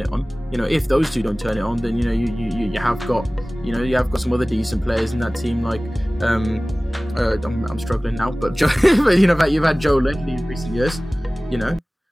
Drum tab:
HH |x-x-x-x-x-x-x-x-|x-x-x-o-x-x-x-x-|x-x-x-x-x-x-x-x-|x-x-x-x-x-x-x-x-|
CP |--------x-------|--------x-------|--------x-------|--------x-------|
SD |-----------r----|-----------r----|-----------r----|-----------r----|
BD |o-----o---------|o---------o-----|o-----o---------|o-----o---o-----|

HH |x-x-x-x-x-x-x-x-|x-x-x-o-x-x-x-x-|
CP |--------x-------|--------x-------|
SD |-----------r----|-----------r----|
BD |o-----o---------|o---------o-----|